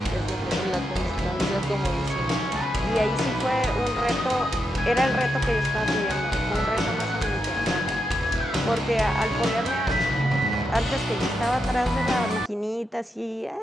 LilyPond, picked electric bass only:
\new Staff \with { instrumentName = "Picked electric bass" } { \clef bass \time 4/4 \key b \mixolydian \tempo 4 = 135 gis,,8 r16 fis,,8 r16 cis,16 r16 e,,8 e,,16 r16 cis,16 c,16 cis,8~ | cis,8. b,,8 r16 cis,16 r16 b,,8 cis,8 b,,8 a,,8 | gis,,8 r16 fis,,8 r16 fis,,16 r16 e,,8 e,,16 r16 cis,16 cis,16 cis,8~ | cis,8. b,,8 r16 cis,16 r16 b,,8 b,,16 r16 gis,,16 a,,8. |
gis,,8 r16 fis,,8 r16 fis,,16 r16 e,,8 e,,16 r16 cis,16 gis,16 cis,8~ | cis,8. b,,8 r16 fis,16 r16 b,,8 b,,16 r16 gis,,16 gis,8 r16 | b,,16 b,,8. gis,,8. b,,8 r16 e,8 fis,8. gis,,16 | }